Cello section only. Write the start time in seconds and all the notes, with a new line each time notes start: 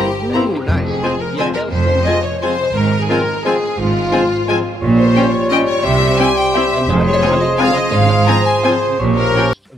0.67 F2
1.72 F2
2.75 G#2
3.78 G#2
4.81 A#2
5.84 C3
6.88 F2
7.92 G#2
8.99 A#2